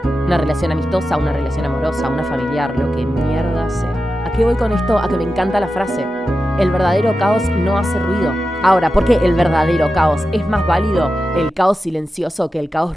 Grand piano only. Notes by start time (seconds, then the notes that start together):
0.04 C#3 B3 E4 G#4 C#5
1.97 B3 E4 G#4 C#5
2.77 B3 E4 G#4 C#5
3.16 G#2 B3 F#4 G#4 D#5
5.09 B3 F#4 G#4 B4
5.88 B3 F#4 G#4 D#5
6.27 C#3 B3 E4 G#4 C#5
8.22 B3 E4 G#4 E5
8.99 B3 E4 G#4 C#5
9.38 D#3 A#3 D#4 G4 C#5
10.94 C3 A#3 E4 G4 C5
11.33 A#3 E4 G4 C5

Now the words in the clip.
una relación amistosa, una relación amorosa, una familiar, lo que mierda sea. ¿A qué voy con esto? A que me encanta la frase. El verdadero caos no hace ruido. Ahora, ¿por qué el verdadero caos es más válido el caos silencioso que el caos